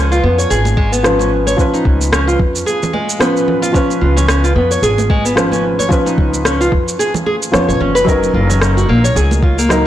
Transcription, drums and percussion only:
0.12 shaker
0.39 shaker
0.51 shaker
0.65 muted conga, high conga, shaker
0.77 kick
0.93 shaker
1.04 cross-stick, shaker
1.19 high conga, shaker
1.47 high conga, shaker
1.58 kick, shaker
1.74 muted conga, shaker
1.85 kick, high conga
2.01 muted conga, shaker
2.13 cross-stick, shaker
2.29 shaker
2.39 kick
2.56 shaker
2.66 high conga, shaker
2.83 muted conga, low conga, shaker
2.94 high conga
3.10 shaker
3.21 cross-stick, shaker
3.37 shaker
3.48 low conga
3.63 muted conga, shaker
3.75 kick, shaker
3.90 muted conga, shaker
4.17 muted conga, low conga, shaker
4.28 cross-stick, shaker
4.44 shaker
4.72 shaker
4.83 shaker
4.98 muted conga, high conga, shaker
5.10 kick
5.26 shaker
5.37 cross-stick, shaker
5.52 high conga, shaker
5.79 high conga, shaker
5.91 kick, shaker
6.07 muted conga, shaker
6.18 kick, high conga
6.33 muted conga, shaker
6.45 cross-stick, shaker
6.61 shaker
6.72 kick
6.88 shaker
7.00 high conga, shaker
7.14 muted conga, low conga, shaker
7.27 high conga
7.43 shaker
7.53 cross-stick, shaker
7.70 shaker
7.81 low conga
7.96 muted conga, shaker
8.07 kick, shaker
8.23 muted conga, shaker
8.50 muted conga, low conga, shaker
8.61 cross-stick, shaker
8.78 shaker
9.05 shaker
9.17 shaker
9.31 muted conga, high conga, shaker
9.43 kick
9.59 shaker
9.70 cross-stick, shaker

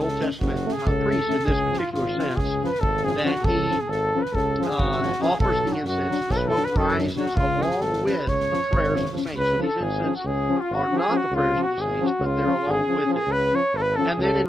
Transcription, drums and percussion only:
0.08 snare
0.21 snare
0.31 snare
0.41 kick, snare
0.55 snare
0.69 snare
0.78 snare
0.87 kick
1.11 snare
1.30 snare
1.39 snare
1.48 kick
1.73 snare
1.94 snare
2.19 snare
2.29 snare
2.37 kick, snare
2.64 snare
2.75 snare
2.83 kick
2.97 snare
3.07 snare
3.17 snare
3.26 snare
3.36 snare
3.44 kick
3.71 snare
3.92 snare
4.25 snare
4.35 kick, snare
4.62 snare
4.71 snare
4.79 kick
4.92 snare
5.03 snare
5.12 snare
5.22 snare
5.31 snare
5.40 kick
5.66 snare
5.85 snare
6.11 snare
6.21 snare
6.30 kick, snare
6.56 snare
6.66 snare
6.76 kick
6.88 snare
6.98 snare
7.07 snare
7.16 snare
7.26 snare
7.37 kick
7.61 snare
7.71 snare
7.81 snare
7.93 snare
8.06 snare
8.27 kick, snare
8.40 snare
8.53 snare
8.73 kick
8.84 snare
8.96 snare
9.06 snare
9.16 snare
9.25 snare

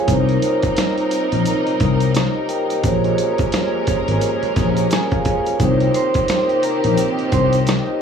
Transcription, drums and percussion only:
0.08 kick, closed hi-hat, shaker
0.29 closed hi-hat
0.42 closed hi-hat, shaker
0.62 kick, closed hi-hat, shaker
0.77 cross-stick, snare, closed hi-hat, shaker
0.98 closed hi-hat
1.11 closed hi-hat, shaker
1.32 closed hi-hat
1.45 closed hi-hat, shaker
1.67 closed hi-hat
1.80 kick, closed hi-hat, shaker
2.00 closed hi-hat, shaker
2.15 cross-stick, snare, closed hi-hat, shaker
2.49 closed hi-hat, shaker
2.70 closed hi-hat, shaker
2.84 kick, closed hi-hat, shaker
3.04 closed hi-hat
3.18 closed hi-hat, shaker
3.38 kick, closed hi-hat, shaker
3.52 cross-stick, snare, closed hi-hat, shaker
3.87 kick, closed hi-hat, shaker
4.08 closed hi-hat
4.21 closed hi-hat, shaker
4.43 closed hi-hat
4.56 kick, snare, closed hi-hat, shaker
4.77 closed hi-hat, shaker
4.91 cross-stick, snare, closed hi-hat, shaker
5.11 kick, closed hi-hat
5.25 kick, closed hi-hat, shaker
5.46 closed hi-hat, shaker
5.60 kick, closed hi-hat, shaker
5.80 closed hi-hat
5.94 closed hi-hat, shaker
6.14 kick, closed hi-hat, shaker
6.28 cross-stick, snare, closed hi-hat, shaker
6.49 closed hi-hat
6.63 closed hi-hat, shaker
6.84 closed hi-hat
6.97 closed hi-hat, shaker
7.19 closed hi-hat
7.32 kick, closed hi-hat, shaker
7.53 closed hi-hat, shaker
7.67 cross-stick, snare, closed hi-hat, shaker

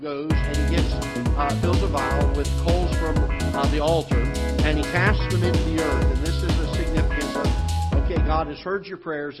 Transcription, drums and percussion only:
0.30 kick, closed hi-hat, ride, cabasa
0.44 closed hi-hat, cabasa
0.54 open hi-hat, ride, cabasa
0.68 closed hi-hat, cabasa
0.78 kick, snare, closed hi-hat, ride, cabasa
0.92 closed hi-hat, cabasa
1.02 open hi-hat, ride, cabasa
1.16 closed hi-hat, cabasa
1.26 kick, closed hi-hat, ride, cabasa
1.50 open hi-hat, ride, cabasa
1.63 closed hi-hat, cabasa
1.73 kick, snare, closed hi-hat, ride, cabasa
1.87 closed hi-hat
1.97 open hi-hat, ride, cabasa
2.11 closed hi-hat, cabasa
2.21 kick, closed hi-hat, ride, cabasa
2.35 open hi-hat, cabasa
2.45 open hi-hat, ride, cabasa
2.58 closed hi-hat, cabasa
2.68 kick, snare, closed hi-hat, ride, cabasa
2.82 closed hi-hat, cabasa
2.92 kick, open hi-hat, ride, cabasa
3.06 closed hi-hat, cabasa
3.16 kick, closed hi-hat, ride, cabasa
3.40 open hi-hat, ride, cabasa
3.54 closed hi-hat, cabasa
3.63 kick, snare, closed hi-hat, ride, cabasa
3.77 closed hi-hat
3.88 open hi-hat, ride, cabasa
4.01 closed hi-hat, cabasa
4.11 kick, closed hi-hat, ride, tambourine, cabasa
4.25 closed hi-hat, tambourine, cabasa
4.34 open hi-hat, ride, tambourine, cabasa
4.49 closed hi-hat, tambourine, cabasa
4.59 kick, snare, closed hi-hat, ride, tambourine, cabasa
4.73 closed hi-hat, tambourine, cabasa
4.83 open hi-hat, ride, tambourine, cabasa
4.96 closed hi-hat, tambourine, cabasa
5.07 kick, closed hi-hat, ride, tambourine, cabasa
5.20 tambourine
5.30 open hi-hat, ride, tambourine, cabasa
5.44 closed hi-hat, tambourine, cabasa
5.54 kick, snare, closed hi-hat, ride, tambourine, cabasa
5.68 closed hi-hat, tambourine
5.78 open hi-hat, ride, tambourine, cabasa
5.92 closed hi-hat, tambourine, cabasa
6.02 kick, closed hi-hat, ride, tambourine, cabasa
6.15 open hi-hat, tambourine, cabasa
6.26 open hi-hat, ride, tambourine, cabasa
6.39 closed hi-hat, tambourine, cabasa
6.49 kick, snare, closed hi-hat, ride, cabasa
6.63 closed hi-hat, tambourine, cabasa
6.73 kick, open hi-hat, ride, tambourine, cabasa
6.87 closed hi-hat, tambourine, cabasa
6.97 kick, closed hi-hat, ride, tambourine, cabasa
7.11 tambourine
7.21 open hi-hat, ride, tambourine, cabasa
7.35 closed hi-hat, tambourine, cabasa
7.44 kick, snare, closed hi-hat, ride, tambourine, cabasa
7.58 closed hi-hat, tambourine, cabasa
7.69 open hi-hat, ride, tambourine, cabasa
7.82 closed hi-hat, tambourine, cabasa
7.93 kick
8.16 kick

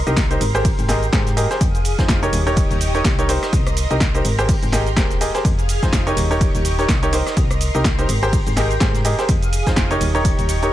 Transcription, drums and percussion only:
0.07 closed hi-hat, shaker
0.17 kick, snare, closed hi-hat, shaker
0.31 closed hi-hat, shaker
0.41 closed hi-hat, open hi-hat, ride, shaker
0.55 cross-stick, closed hi-hat, shaker
0.65 kick, closed hi-hat, open hi-hat, shaker
0.79 closed hi-hat, shaker
0.89 snare, closed hi-hat, open hi-hat, ride, shaker
1.03 closed hi-hat, shaker
1.13 kick, snare, closed hi-hat, shaker
1.26 snare, closed hi-hat, shaker
1.37 closed hi-hat, open hi-hat, ride, shaker
1.51 snare, closed hi-hat, shaker
1.61 kick, closed hi-hat, shaker
1.75 closed hi-hat, shaker
1.85 closed hi-hat, open hi-hat, ride, shaker
1.99 kick, snare, closed hi-hat, shaker
2.08 kick, snare, closed hi-hat, shaker
2.23 closed hi-hat, shaker
2.33 closed hi-hat, open hi-hat, ride, shaker
2.47 closed hi-hat, shaker
2.56 kick, closed hi-hat, shaker
2.71 closed hi-hat, shaker
2.80 closed hi-hat, open hi-hat, ride, shaker
2.95 closed hi-hat, shaker
3.04 kick, snare, closed hi-hat, shaker
3.19 closed hi-hat, shaker
3.29 closed hi-hat, open hi-hat, ride, shaker
3.43 cross-stick, snare, closed hi-hat, shaker
3.53 kick, closed hi-hat, shaker
3.67 cross-stick, closed hi-hat, shaker
3.77 closed hi-hat, open hi-hat, ride, shaker
3.91 closed hi-hat, shaker
4.00 kick, snare, closed hi-hat, shaker
4.15 closed hi-hat, shaker
4.25 closed hi-hat, open hi-hat, ride, shaker
4.39 cross-stick, closed hi-hat, shaker
4.49 kick, closed hi-hat, open hi-hat, shaker
4.63 closed hi-hat, shaker
4.72 snare, closed hi-hat, open hi-hat, ride, shaker
4.87 closed hi-hat, shaker
4.96 kick, snare, closed hi-hat, shaker
5.10 snare, closed hi-hat, shaker
5.21 closed hi-hat, open hi-hat, ride, shaker
5.34 snare, closed hi-hat, shaker
5.45 kick, closed hi-hat, shaker
5.59 closed hi-hat, shaker
5.68 closed hi-hat, open hi-hat, ride, shaker
5.82 kick, snare, closed hi-hat, shaker
5.93 kick, snare, closed hi-hat, shaker
6.07 closed hi-hat, shaker
6.17 closed hi-hat, open hi-hat, ride, shaker
6.31 closed hi-hat, shaker
6.41 kick, closed hi-hat, shaker
6.55 closed hi-hat, shaker
6.65 closed hi-hat, open hi-hat, ride, shaker
6.79 closed hi-hat, shaker
6.88 kick, snare, closed hi-hat, shaker
7.03 closed hi-hat, shaker
7.12 closed hi-hat, open hi-hat, ride, shaker
7.27 cross-stick, snare, closed hi-hat, shaker
7.36 kick, closed hi-hat, shaker
7.51 cross-stick, closed hi-hat, shaker
7.61 closed hi-hat, open hi-hat, ride, shaker
7.75 closed hi-hat, shaker
7.84 kick, snare, closed hi-hat, shaker
7.99 closed hi-hat, shaker
8.09 closed hi-hat, open hi-hat, ride, shaker
8.23 cross-stick, closed hi-hat, shaker
8.32 kick, closed hi-hat, open hi-hat, shaker
8.47 closed hi-hat, shaker
8.56 snare, closed hi-hat, open hi-hat, ride, shaker
8.71 closed hi-hat, shaker
8.80 kick, snare, closed hi-hat, shaker
8.94 snare, closed hi-hat, shaker
9.05 closed hi-hat, open hi-hat, ride, shaker
9.19 snare, closed hi-hat, shaker
9.28 kick, closed hi-hat, shaker
9.43 closed hi-hat, shaker
9.52 closed hi-hat, open hi-hat, ride, shaker
9.67 kick, snare, closed hi-hat, shaker
9.76 kick, snare, closed hi-hat, shaker
9.91 closed hi-hat, shaker
10.01 closed hi-hat, open hi-hat, ride, shaker
10.15 closed hi-hat, shaker
10.25 kick, closed hi-hat, shaker
10.39 closed hi-hat, shaker
10.49 closed hi-hat, open hi-hat, ride, shaker
10.62 closed hi-hat, shaker

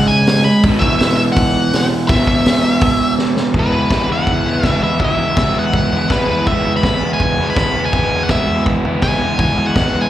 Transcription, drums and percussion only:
0.27 snare, open hi-hat
0.64 kick, open hi-hat
0.82 kick
1.00 snare, open hi-hat
1.37 kick, open hi-hat
1.73 snare, open hi-hat
2.09 kick, open hi-hat
2.27 kick
2.46 snare, open hi-hat
2.81 kick, open hi-hat
3.18 snare
3.37 snare
3.54 kick, floor tom
3.73 floor tom
3.91 kick, snare, floor tom
4.09 floor tom
4.27 kick, floor tom
4.46 floor tom
4.63 kick, snare, floor tom
4.82 floor tom
4.99 kick, floor tom
5.18 floor tom
5.37 kick, snare, floor tom
5.55 floor tom
5.73 kick, floor tom
5.92 floor tom
6.10 kick, snare, floor tom
6.29 floor tom
6.46 kick, floor tom
6.65 floor tom
6.83 kick, snare, floor tom
7.02 floor tom
7.20 kick, floor tom
7.38 floor tom
7.56 kick, snare, floor tom
7.75 floor tom
7.93 kick, floor tom
8.11 floor tom
8.29 kick, snare, floor tom
8.47 floor tom
8.66 kick, floor tom
8.85 floor tom
9.02 kick, snare, floor tom
9.21 floor tom
9.39 kick, floor tom
9.58 floor tom
9.75 kick, snare, floor tom
9.95 floor tom

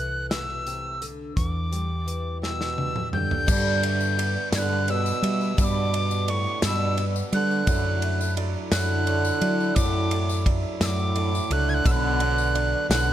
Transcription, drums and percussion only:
0.31 snare, closed hi-hat
0.67 closed hi-hat
1.02 closed hi-hat
1.37 kick, closed hi-hat
1.73 closed hi-hat
2.08 closed hi-hat
2.43 snare
2.61 snare
2.78 high tom
2.96 mid tom
3.13 mid tom
3.31 floor tom
3.48 kick, crash, tambourine
3.83 ride
4.00 tambourine
4.19 ride
4.53 snare, ride, tambourine
4.88 ride, tambourine
5.06 tambourine
5.23 ride
5.41 tambourine
5.58 kick, ride, tambourine
5.94 ride
6.11 tambourine
6.28 ride
6.62 snare, ride, tambourine
6.98 ride, tambourine
7.16 tambourine
7.33 ride, tambourine
7.51 tambourine
7.67 kick, ride, tambourine
8.02 ride
8.21 tambourine
8.37 ride
8.72 snare, ride, tambourine
9.07 ride, tambourine
9.25 tambourine
9.41 ride, tambourine
9.60 tambourine
9.76 kick, ride, tambourine
10.11 ride
10.29 tambourine
10.46 kick, ride
10.81 snare, ride, tambourine
10.99 tambourine
11.16 ride
11.35 tambourine
11.51 ride
11.69 tambourine
11.86 kick, ride, tambourine
12.20 ride
12.38 tambourine
12.55 ride
12.91 snare, ride, tambourine

